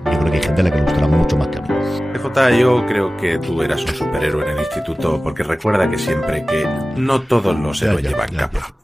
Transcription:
0.06 0.84 D2 medium
0.06 0.84 D3 medium
0.06 0.64 F4 medium
0.06 0.64 A4 medium
0.06 0.30 D5 medium
0.31 0.47 B4 medium
0.31 0.46 D5 medium
0.47 0.71 C5 medium
0.47 0.71 E5 medium
0.71 1.11 B4 medium
0.71 0.86 D5 medium
0.87 1.66 D2 medium
0.87 1.65 D3 medium
0.87 1.07 C4 medium
0.87 1.08 D4 medium
0.87 1.08 F#4 medium
0.87 1.08 A4 medium
0.87 1.08 D5 medium
1.12 1.54 C4 medium
1.12 1.54 D4 medium
1.12 1.54 F#4 medium
1.12 1.54 A4 medium
1.12 1.54 B4 loud
1.69 2.48 G1 medium
1.69 2.48 G2 medium
1.69 2.28 D4 medium
1.69 2.28 G4 medium
1.69 1.76 B4 medium
1.74 2.31 C5 medium
2.51 3.30 G1 medium
2.51 3.30 G2 medium
2.51 2.72 D4 medium
2.51 2.72 G4 medium
2.51 2.72 B4 loud
2.77 3.18 D4 medium
2.77 3.18 G4 medium
2.77 3.19 A4 medium
3.33 3.99 C3 medium
3.33 3.99 E3 soft
3.33 4.00 B3 medium
3.59 3.76 F4 medium
3.75 4.01 G4 medium
4.00 4.15 C3 soft
4.00 4.15 E3 soft
4.00 4.15 B3 medium
4.00 4.17 A4 medium
4.17 4.43 B4 medium
4.42 4.58 C5 medium
4.58 4.71 D5 medium
4.72 4.92 E5 medium
4.98 5.29 C3 soft
4.98 5.29 G3 soft
4.98 5.29 C4 medium
5.66 5.81 A4 medium
5.81 6.60 C3 medium
5.81 6.60 E3 soft
5.81 6.61 A#3 medium
5.81 6.08 A#4 medium
6.07 6.24 C5 loud
6.23 6.49 E5 loud
6.48 6.63 D5 loud
6.64 6.94 F2 medium
6.64 6.94 D3 soft
6.64 6.95 A3 medium
6.64 6.88 D5 medium
7.46 7.69 F2 soft
7.46 7.69 D3 soft
7.46 7.70 A3 medium
8.13 8.25 D5 medium

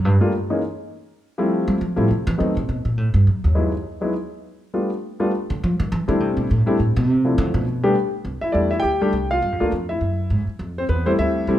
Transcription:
0.05 0.15 G2 medium
0.20 0.31 G3 medium
0.20 0.31 A3 medium
0.20 0.32 A#3 medium
0.20 0.32 D4 medium
0.20 0.32 F4 medium
0.50 0.61 E3 medium
0.50 0.61 G#3 soft
0.50 0.61 A#3 medium
0.50 0.61 C#4 medium
0.50 0.61 D#4 medium
1.38 1.77 F3 medium
1.38 1.77 G3 medium
1.38 1.77 A3 medium
1.38 1.77 C4 medium
1.38 1.77 E4 medium
1.68 1.79 G3 loud
1.81 1.96 F3 medium
1.96 2.08 A2 medium
1.96 2.07 F3 medium
1.96 2.07 G3 medium
1.96 2.08 A3 medium
1.96 2.07 C4 medium
1.96 2.08 E4 medium
2.11 2.26 C3 medium
2.27 2.38 E3 loud
2.38 2.56 D#3 medium
2.38 2.54 F#3 medium
2.38 2.54 A3 soft
2.38 2.54 B3 soft
2.38 2.54 C4 medium
2.38 2.54 D#4 medium
2.57 2.68 C3 medium
2.69 2.84 B2 medium
2.85 2.97 A#2 medium
2.97 3.13 A2 medium
3.14 3.25 G2 medium
3.27 3.44 F#2 medium
3.44 3.82 D#2 medium
3.55 3.71 F#3 medium
3.55 3.71 G#3 soft
3.55 3.71 B3 soft
3.55 3.71 D#4 soft
3.55 3.71 E4 medium
4.01 4.12 F#3 soft
4.01 4.12 G#3 soft
4.01 4.13 B3 medium
4.01 4.13 D#4 soft
4.01 4.13 E4 medium
4.74 4.89 G3 soft
4.74 4.89 A3 soft
4.74 4.89 B3 soft
4.74 4.89 D4 soft
4.74 4.89 F4 medium
5.20 5.30 G3 medium
5.20 5.30 A3 medium
5.20 5.30 B3 medium
5.20 5.30 D4 medium
5.20 5.31 F4 medium
5.50 5.61 D3 medium
5.64 5.79 F3 loud
5.80 5.90 D#3 loud
5.92 6.08 E3 loud
6.08 6.20 D3 medium
6.08 6.46 G3 medium
6.08 6.47 A3 medium
6.08 6.46 C4 medium
6.08 6.46 D4 medium
6.08 6.47 E4 medium
6.20 6.36 C3 medium
6.37 6.48 B2 medium
6.51 6.61 A2 medium
6.66 6.77 G3 medium
6.66 6.77 A3 medium
6.66 6.77 C4 medium
6.66 6.77 D4 medium
6.66 6.77 E4 medium
6.79 6.96 A2 medium
6.96 7.09 B2 loud
7.09 7.37 C3 medium
7.25 7.63 F3 medium
7.25 7.64 A3 soft
7.25 7.64 C4 soft
7.25 7.64 D4 soft
7.25 7.64 E4 medium
7.38 7.53 D3 loud
7.54 7.92 B2 medium
7.83 7.94 G3 medium
7.83 7.94 A3 medium
7.83 7.94 B3 medium
7.83 7.94 D4 medium
7.83 7.94 G4 medium
8.25 8.41 C2 medium
8.41 8.53 E4 medium
8.41 8.53 E5 medium
8.41 muted upright bass stroke soft
8.52 8.83 E2 medium
8.52 8.69 G3 medium
8.52 8.70 A3 soft
8.52 8.70 D4 soft
8.52 8.70 E4 medium
8.52 8.69 D5 medium
8.71 8.83 E4 medium
8.71 8.83 E5 medium
8.80 9.12 D2 medium
8.80 9.01 G4 medium
8.80 9.25 G5 loud
9.01 9.12 G3 medium
9.01 9.12 A3 medium
9.01 9.12 D4 medium
9.01 9.12 G4 medium
9.13 9.41 C2 medium
9.31 9.59 F4 medium
9.31 9.69 F5 medium
9.42 9.52 G2 medium
9.52 9.60 F2 medium
9.60 9.70 D2 medium
9.60 9.70 A3 medium
9.60 9.71 A#3 medium
9.60 9.71 D4 medium
9.60 9.71 F4 medium
9.72 10.00 F2 medium
9.89 10.45 E4 medium
9.89 10.44 E5 medium
10.01 10.29 F#2 medium
10.30 10.47 G#2 medium
10.47 muted upright bass stroke soft
10.59 10.88 F2 medium
10.78 10.84 C4 medium
10.78 10.83 C5 medium
10.89 11.17 E2 medium
10.89 11.07 B3 medium
10.89 11.07 B4 medium
11.06 11.45 G3 medium
11.06 11.45 A3 medium
11.06 11.45 C4 medium
11.06 11.19 E4 medium
11.06 11.11 C5 medium
11.18 11.47 D2 medium
11.18 11.47 E4 medium
11.18 11.59 E5 loud
11.47 11.59 C2 medium
11.47 11.59 G3 medium
11.47 11.59 A3 medium
11.47 11.59 C4 medium
11.47 11.59 E4 medium

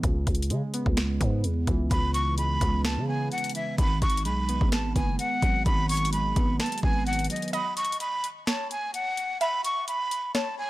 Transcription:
0.03 0.26 C#2 loud
0.03 1.21 C#3 medium
0.03 kick loud
0.03 closed hi-hat medium
0.27 0.52 C#2 loud
0.27 kick medium
0.27 closed hi-hat medium
0.35 closed hi-hat medium
0.43 closed hi-hat medium
0.50 0.62 C#3 loud
0.50 1.68 G#3 medium
0.50 closed hi-hat medium
0.74 1.19 B3 medium
0.74 closed hi-hat medium
0.86 1.19 C#2 loud
0.86 kick medium
0.97 finger snap loud
0.97 snare loud
0.97 closed hi-hat medium
1.21 1.45 G#2 loud
1.21 2.38 B3 medium
1.21 kick medium
1.21 closed hi-hat medium
1.44 1.66 E2 loud
1.44 closed hi-hat medium
1.67 1.90 C#2 loud
1.67 2.85 E3 medium
1.67 kick medium
1.67 closed hi-hat medium
1.91 2.58 C#2 loud
1.91 3.08 C#3 medium
1.91 2.11 B5 medium
1.91 kick loud
1.91 closed hi-hat medium
2.14 2.35 C#6 medium
2.14 closed hi-hat medium
2.38 3.55 G#3 medium
2.38 2.82 B5 medium
2.38 closed hi-hat medium
2.61 2.99 C#2 loud
2.61 3.07 B3 medium
2.61 kick loud
2.61 closed hi-hat medium
2.84 3.05 A5 medium
2.84 finger snap medium
2.84 snare loud
2.84 closed hi-hat medium
2.97 3.30 C#3 loud
3.08 3.78 B3 medium
3.08 3.29 G#5 medium
3.31 3.52 F#5 medium
3.31 closed hi-hat soft
3.38 closed hi-hat soft
3.44 closed hi-hat medium
3.49 closed hi-hat medium
3.55 3.78 E3 medium
3.55 3.76 E5 medium
3.55 closed hi-hat medium
3.78 4.01 G#1 loud
3.78 4.96 D#3 medium
3.78 3.99 B5 loud
3.78 kick loud
3.78 closed hi-hat medium
4.02 4.27 G#1 loud
4.02 4.23 C#6 medium
4.02 kick medium
4.02 closed hi-hat medium
4.10 closed hi-hat medium
4.17 closed hi-hat medium
4.25 4.59 B1 loud
4.25 5.43 G#3 medium
4.25 4.69 B5 medium
4.25 closed hi-hat medium
4.49 4.94 B3 medium
4.49 closed hi-hat medium
4.61 4.94 G#1 loud
4.61 kick medium
4.72 4.93 A5 medium
4.72 finger snap loud
4.72 snare loud
4.72 closed hi-hat medium
4.95 5.18 F#1 loud
4.95 6.13 B3 medium
4.95 5.16 G#5 medium
4.95 kick medium
4.95 closed hi-hat medium
5.19 5.63 F#5 medium
5.19 closed hi-hat medium
5.42 5.65 G#1 loud
5.42 6.60 F#3 medium
5.42 kick medium
5.42 closed hi-hat medium
5.66 6.33 G#1 loud
5.66 6.83 D#3 loud
5.66 5.86 B5 loud
5.66 kick loud
5.66 closed hi-hat medium
5.89 6.10 C#6 medium
5.89 closed hi-hat medium
5.89 open hi-hat medium
5.97 closed hi-hat medium
6.05 closed hi-hat medium
6.13 7.30 G#3 medium
6.13 6.57 B5 medium
6.13 closed hi-hat medium
6.36 6.59 G#1 loud
6.36 6.82 B3 medium
6.36 kick loud
6.36 closed hi-hat medium
6.59 6.80 A5 medium
6.59 finger snap loud
6.59 snare loud
6.59 closed hi-hat soft
6.66 closed hi-hat medium
6.72 closed hi-hat medium
6.78 closed hi-hat medium
6.83 7.28 G#1 loud
6.83 7.53 B3 medium
6.83 7.04 G#5 medium
6.83 kick medium
7.06 7.27 F#5 loud
7.06 closed hi-hat soft
7.13 closed hi-hat medium
7.19 closed hi-hat medium
7.24 closed hi-hat medium
7.30 7.53 F#3 medium
7.30 7.51 D#5 medium
7.30 closed hi-hat medium
7.36 closed hi-hat medium
7.42 closed hi-hat medium
7.48 closed hi-hat soft
7.53 8.43 D#5 loud
7.53 7.74 B5 medium
7.53 closed hi-hat medium
7.77 7.97 C#6 medium
7.77 closed hi-hat medium
7.85 closed hi-hat medium
7.92 closed hi-hat medium
8.00 8.26 B5 medium
8.00 closed hi-hat medium
8.24 closed hi-hat medium
8.47 8.91 C#5 medium
8.47 8.68 A5 medium
8.47 finger snap loud
8.47 snare loud
8.47 closed hi-hat medium
8.71 8.91 G#5 medium
8.71 closed hi-hat medium
8.94 9.38 F#5 medium
8.94 closed hi-hat medium
9.17 closed hi-hat medium
9.41 9.85 E5 loud
9.41 9.62 B5 loud
9.41 closed hi-hat medium
9.64 9.85 C#6 medium
9.64 closed hi-hat medium
9.88 10.32 B5 medium
9.88 closed hi-hat medium
10.11 closed hi-hat medium
10.35 10.70 C#5 medium
10.35 10.55 A5 medium
10.35 finger snap medium
10.35 snare loud
10.35 closed hi-hat medium
10.58 10.70 G#5 medium

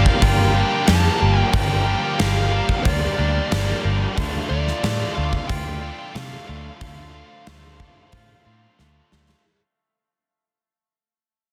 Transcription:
0.00 0.19 G2 medium
0.00 0.87 F3 medium
0.00 0.20 G3 medium
0.00 0.21 A#3 medium
0.00 0.22 D4 medium
0.00 0.22 G4 medium
0.00 4.14 G4 medium
0.00 4.14 A#4 medium
0.00 0.24 F5 medium
0.00 4.13 F5 medium
0.06 kick medium
0.20 0.62 G1 medium
0.20 0.87 G2 medium
0.20 0.87 D3 medium
0.20 0.53 G3 loud
0.20 0.52 A#3 loud
0.20 0.52 D4 medium
0.20 2.85 F4 medium
0.20 0.50 G4 medium
0.20 0.87 G5 medium
0.20 kick loud
0.20 open hi-hat medium
0.52 0.84 G3 medium
0.52 0.85 A#3 medium
0.52 0.86 D4 medium
0.52 0.87 G4 medium
0.85 1.08 F2 medium
0.85 1.53 F3 medium
0.85 1.20 G3 medium
0.85 1.19 A#3 medium
0.85 1.19 D4 medium
0.85 1.17 G4 medium
0.85 1.39 A5 medium
0.85 snare loud
0.85 open hi-hat medium
1.18 1.42 G1 medium
1.18 1.51 G3 medium
1.18 1.52 A#3 medium
1.18 1.53 D4 medium
1.18 1.53 G4 medium
1.39 1.54 G5 medium
1.51 1.94 G1 medium
1.51 2.18 G2 medium
1.51 2.19 D3 loud
1.51 2.19 F3 medium
1.51 1.86 G3 medium
1.51 1.85 A#3 loud
1.51 1.86 D4 medium
1.51 1.84 G4 medium
1.51 2.22 G5 medium
1.51 kick loud
1.51 open hi-hat soft
1.85 2.16 G3 medium
1.85 2.18 A#3 medium
1.85 2.19 D4 medium
1.85 2.19 G4 medium
2.17 2.60 G1 medium
2.17 3.51 F3 medium
2.17 2.52 G3 medium
2.17 2.52 A#3 medium
2.17 2.52 D4 medium
2.17 2.50 G4 medium
2.17 2.83 F5 medium
2.17 snare loud
2.17 open hi-hat soft
2.51 2.83 G3 medium
2.51 2.84 A#3 medium
2.51 2.85 D4 medium
2.51 2.85 G4 medium
2.69 kick medium
2.83 3.06 D2 medium
2.83 3.50 G2 medium
2.83 3.50 D3 medium
2.83 3.18 G3 medium
2.83 3.17 A#3 medium
2.83 3.17 D4 medium
2.83 5.49 F4 medium
2.83 3.15 G4 medium
2.83 3.79 D5 medium
2.83 kick loud
2.83 open hi-hat medium
3.17 3.39 D2 medium
3.17 3.48 G3 medium
3.17 3.49 A#3 medium
3.17 3.51 D4 medium
3.17 3.51 G4 medium
3.49 3.72 G1 medium
3.49 7.01 F3 medium
3.49 3.84 G3 medium
3.49 3.83 A#3 medium
3.49 3.83 D4 medium
3.49 3.81 G4 medium
3.49 snare loud
3.49 open hi-hat medium
3.83 4.05 G1 medium
3.83 4.14 G3 medium
3.83 4.15 A#3 medium
3.83 4.16 D4 medium
3.83 4.14 G4 medium
4.15 4.38 D2 medium
4.15 4.81 D3 loud
4.15 4.50 A3 medium
4.15 4.49 D4 medium
4.15 9.41 F4 medium
4.15 4.47 F4 medium
4.15 6.79 D5 medium
4.15 9.41 C6 medium
4.15 kick loud
4.15 open hi-hat soft
4.48 4.70 D2 medium
4.48 4.82 A3 medium
4.48 4.82 D4 medium
4.48 4.83 F4 medium
4.48 5.14 D5 medium
4.67 snare soft
4.81 5.03 A2 medium
4.81 5.48 D3 medium
4.81 5.17 A3 medium
4.81 5.16 D4 medium
4.81 5.15 F4 medium
4.81 snare loud
4.81 open hi-hat medium
5.15 5.37 D2 medium
5.15 5.49 A3 soft
5.15 5.50 D4 medium
5.15 5.51 F4 medium
5.15 5.49 F5 medium
5.33 kick medium
5.48 5.90 D2 medium
5.48 6.14 D3 medium
5.48 5.84 A3 medium
5.48 5.82 D4 medium
5.48 5.81 F4 medium
5.48 6.16 G5 loud
5.48 kick loud
5.48 open hi-hat medium
5.82 6.15 A3 medium
5.82 7.47 C4 medium
5.82 6.16 D4 medium
5.82 6.17 F4 medium
6.14 6.35 C3 medium
6.14 6.80 D3 medium
6.14 6.50 A3 medium
6.14 6.48 D4 medium
6.14 6.47 F4 medium
6.14 6.46 F5 medium
6.14 snare loud
6.14 open hi-hat medium
6.47 6.69 D2 medium
6.47 6.80 A3 medium
6.47 6.81 D4 medium
6.47 6.82 F4 medium
6.47 8.75 F5 medium
6.80 7.21 D2 medium
6.80 7.44 D3 medium
6.80 7.14 A3 medium
6.80 7.13 D4 medium
6.80 7.12 F4 medium
6.80 9.42 C5 medium
6.80 kick medium
6.80 open hi-hat soft
7.13 7.45 A3 medium
7.13 7.46 D4 medium
7.13 7.47 F4 medium
7.45 7.87 D2 medium
7.45 8.11 D3 medium
7.45 7.81 A3 medium
7.45 7.79 D4 medium
7.45 7.78 F4 medium
7.45 snare loud
7.45 open hi-hat soft
7.79 8.12 A3 soft
7.79 8.13 D4 medium
7.79 8.13 F4 medium
7.79 kick medium
8.12 8.33 A2 medium
8.12 8.76 D3 medium
8.12 8.46 A3 medium
8.12 8.44 D4 medium
8.12 8.43 F4 medium
8.12 kick loud
8.12 open hi-hat soft
8.45 8.66 A2 medium
8.45 8.77 A3 soft
8.45 9.45 C4 medium
8.45 8.78 D4 medium
8.45 8.79 F4 medium
8.77 9.00 D2 medium
8.77 9.42 D3 medium
8.77 9.12 A3 medium
8.77 9.11 D4 medium
8.77 9.09 F4 medium
8.77 snare medium
9.11 9.32 D2 medium
9.11 9.44 A3 soft
9.11 9.43 D4 medium
9.11 9.42 F4 medium
9.11 snare medium
9.29 snare medium

